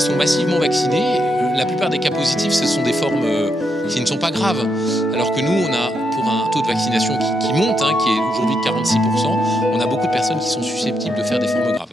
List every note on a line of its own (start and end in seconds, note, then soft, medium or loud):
0.00 2.09 D3 soft
0.00 0.64 B4 soft
0.10 0.53 F#3 soft
0.37 0.79 B3 soft
0.63 1.05 F#4 soft
0.63 2.12 F#5 medium
0.90 1.29 B4 soft
1.15 1.54 F#4 soft
1.40 1.78 B3 soft
1.64 2.03 F#3 soft
1.87 2.12 B3 soft
2.11 4.30 E3 soft
2.11 3.25 E5 medium
2.36 2.76 G#3 soft
2.62 3.01 D4 soft
2.86 3.26 G#4 soft
3.11 3.50 D4 soft
3.24 3.62 D5 soft
3.35 3.75 G#4 soft
3.60 4.00 D4 soft
3.60 4.09 B4 soft
3.84 4.24 G#3 soft
4.09 4.34 D4 soft
4.34 6.67 A2 soft
4.34 5.17 A4 medium
4.61 5.04 A3 soft
4.88 5.31 C#4 soft
5.15 5.58 A4 soft
5.15 5.98 E5 medium
5.42 5.85 C#4 soft
5.68 6.11 A4 soft
5.95 6.36 C#4 soft
5.95 6.72 A5 medium
6.22 6.61 A3 soft
6.46 6.71 E3 soft
6.70 8.85 A2 soft
6.70 7.81 F#5 medium
6.94 7.33 A3 soft
7.20 7.58 E4 soft
7.44 7.82 A4 soft
7.68 8.07 E5 soft
7.80 8.16 C#6 medium
7.92 8.31 A4 soft
8.16 8.55 E4 soft
8.16 8.91 B5 medium
8.41 8.80 A3 soft
8.65 8.89 E3 soft
8.89 11.01 A2 soft
8.89 9.96 A5 medium
9.13 9.52 B3 soft
9.38 9.76 D#4 soft
9.62 10.00 B4 soft
9.86 10.24 D#5 soft
9.96 10.32 F#5 medium
10.10 10.48 B4 soft
10.35 10.72 D#4 soft
10.59 10.96 B3 soft
10.82 11.06 A3 soft
11.04 11.76 G#2 soft
11.04 11.77 D#5 medium
11.30 11.53 B3 soft
11.54 11.76 B3 soft
11.54 11.76 E4 soft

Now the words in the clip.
sont massivement vaccinés, euh, la plupart des cas positifs, ce sont des formes euh, qui ne sont pas graves. Alors que nous, on a, pour un taux de vaccination qui, monte, hein, qui est aujourd'hui de 46%, on a beaucoup de personnes qui sont susceptibles de faire des formes graves.